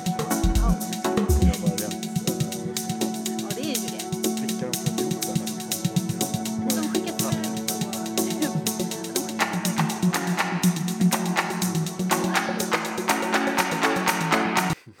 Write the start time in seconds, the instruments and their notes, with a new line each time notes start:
Already playing: synth texture F#3 G#3, ambient pad A3 E4 F#5
0.06 synth arpeggio sound F#3, closed hi-hat, shaker
0.19 synth arpeggio sound E3, closed hi-hat, percussion blips, shaker
0.31 synth stab A3 C#4 E4 F#4, shaker
0.43 sub bass E1, synth arpeggio sound F#3, closed hi-hat, shaker
0.55 sub bass F#1, closed hi-hat, shaker
0.68 synth arpeggio sound F#3, shaker
0.81 shaker
0.93 closed hi-hat, shaker
1.04 synth stab A3 C#4 E4 F#4, closed hi-hat, shaker
1.17 synth arpeggio sound G#3, closed hi-hat, percussion blips, shaker
1.29 sub bass C#2, synth arpeggio sound F#4, shaker
1.42 sub bass C#2, synth arpeggio sound F#3, closed hi-hat, shaker
1.54 synth texture F#3 F#4, closed hi-hat, shaker
1.66 synth arpeggio sound F#3, closed hi-hat, shaker
1.78 closed hi-hat, shaker
1.91 closed hi-hat, shaker
2.03 closed hi-hat, shaker
2.16 synth arpeggio sound F#3, closed hi-hat, shaker
2.27 synth arpeggio sound F#3, synth stab A3 C#4 E4 F#4, closed hi-hat, shaker
2.40 synth arpeggio sound E3, closed hi-hat, shaker
2.52 closed hi-hat, shaker
2.65 synth arpeggio sound F#3
2.77 closed hi-hat, shaker
2.89 synth arpeggio sound F#3, closed hi-hat, shaker
3.01 synth stab A3 C#4 E4 F#4, closed hi-hat, shaker
3.14 closed hi-hat, shaker
3.26 closed hi-hat, shaker
3.39 synth arpeggio sound F#3, closed hi-hat, shaker
3.50 synth arpeggio sound F#3, closed hi-hat, shaker
3.63 synth arpeggio sound E3, closed hi-hat, shaker
3.75 closed hi-hat, shaker
3.88 synth arpeggio sound F#3, closed hi-hat, shaker
3.99 closed hi-hat, shaker
4.12 synth arpeggio sound F#3, closed hi-hat, shaker
4.24 synth stab A3 C#4 E4 F#4, closed hi-hat, shaker
4.37 closed hi-hat, shaker
4.48 closed hi-hat, shaker
4.62 synth arpeggio sound F#3
4.73 synth arpeggio sound F#3, closed hi-hat, shaker
4.86 synth arpeggio sound E3, closed hi-hat, shaker
4.98 synth stab A3 C#4 E4 F#4, closed hi-hat, shaker
5.11 synth arpeggio sound F#3, closed hi-hat, shaker
5.22 closed hi-hat, shaker
5.35 synth arpeggio sound F#3, closed hi-hat, shaker
5.47 synth texture A3, closed hi-hat, shaker
5.60 closed hi-hat, shaker
5.72 closed hi-hat, shaker
5.85 synth arpeggio sound F#3, closed hi-hat, shaker
5.96 synth arpeggio sound F#3, closed hi-hat, shaker
6.09 synth arpeggio sound E3, closed hi-hat, shaker
6.21 synth stab A3 C#4 E4 F#4, closed hi-hat, shaker
6.34 synth arpeggio sound F#3, closed hi-hat, shaker
6.45 closed hi-hat, shaker
6.58 synth arpeggio sound F#3
6.70 closed hi-hat, shaker
6.82 closed hi-hat, shaker
6.95 synth stab A3 C#4 E4 F#4, closed hi-hat, shaker
7.07 synth arpeggio sound F#3, closed hi-hat, shaker
7.19 synth arpeggio sound F#3, closed hi-hat, shaker
7.32 synth arpeggio sound E3, closed hi-hat, shaker
7.44 closed hi-hat, shaker
7.56 synth arpeggio sound F#3, closed hi-hat, shaker
7.68 closed hi-hat, shaker
7.81 synth arpeggio sound F#3, closed hi-hat, shaker
7.93 closed hi-hat, shaker
8.05 closed hi-hat, shaker
8.18 synth stab A3 C#4 E4 F#4, closed hi-hat, shaker
8.30 synth arpeggio sound F#3, closed hi-hat, shaker
8.42 synth arpeggio sound F#3, closed hi-hat, shaker
8.55 synth arpeggio sound E3
8.67 synth arpeggio sound A3, closed hi-hat, shaker
8.80 synth arpeggio sound F#3, closed hi-hat, shaker
8.91 closed hi-hat, shaker
9.04 closed hi-hat, shaker
9.16 synth arpeggio sound F#4, closed hi-hat, shaker
9.29 closed hi-hat, shaker
9.40 synth texture F#4, clap, closed hi-hat, shaker
9.53 synth arpeggio sound F#3, closed hi-hat, shaker
9.65 synth arpeggio sound F#3, closed hi-hat, shaker
9.78 synth arpeggio sound E3, clap, closed hi-hat, shaker
9.89 closed hi-hat, shaker
10.02 synth arpeggio sound F#3, closed hi-hat, shaker
10.14 synth stab A3 C#4 E4 F#4, clap, closed hi-hat, shaker
10.27 synth arpeggio sound F#3, closed hi-hat, shaker
10.38 clap, closed hi-hat, shaker
10.52 synth arpeggio sound F#3
10.63 synth arpeggio sound F#3, closed hi-hat, shaker
10.76 synth arpeggio sound E3, closed hi-hat, shaker
10.88 closed hi-hat, shaker
11.01 synth arpeggio sound F#3, closed hi-hat, shaker
11.12 synth stab A3 C#4 E4 F#4, clap, closed hi-hat, shaker
11.26 synth arpeggio sound F#3, closed hi-hat, shaker
11.37 clap, closed hi-hat, shaker
11.50 synth arpeggio sound F#3, closed hi-hat, shaker
11.62 synth arpeggio sound F#3, closed hi-hat, shaker
11.75 synth arpeggio sound E3, closed hi-hat, shaker
11.86 closed hi-hat, shaker
11.99 synth arpeggio sound F#3, closed hi-hat, shaker
12.11 synth stab A3 C#4 E4 F#4, clap, closed hi-hat, shaker
12.24 synth arpeggio sound F#3, closed hi-hat, shaker
12.35 clap, closed hi-hat, shaker
12.49 synth arpeggio sound F#3
12.60 synth arpeggio sound F#3, closed hi-hat, shaker
12.73 synth arpeggio sound E3, clap, closed hi-hat, shaker
12.85 closed hi-hat, shaker
12.98 synth arpeggio sound F#3, closed hi-hat, shaker
13.09 synth stab A3 C#4 E4 F#4, clap, closed hi-hat, shaker
13.22 synth arpeggio sound F#3, closed hi-hat, shaker
13.34 synth texture A3, synth stab A3 C#4 E4 F#4, clap, closed hi-hat, shaker
13.47 synth arpeggio sound F#3, closed hi-hat, shaker
13.58 synth arpeggio sound F#3, clap, closed hi-hat, shaker
13.71 synth arpeggio sound E3, closed hi-hat, shaker
13.83 synth stab A3 C#4 E4 F#4, clap, closed hi-hat, shaker
13.96 synth arpeggio sound F#3, closed hi-hat, shaker
14.08 synth arpeggio sound F#3, clap, closed hi-hat, shaker
14.20 synth arpeggio sound E3, closed hi-hat, shaker
14.32 synth stab A3 C#4 E4 F#4, clap, closed hi-hat, shaker
14.45 synth arpeggio sound F#3
14.57 synth arpeggio sound F#3, clap, closed hi-hat, shaker
14.70 synth arpeggio sound E3, closed hi-hat, shaker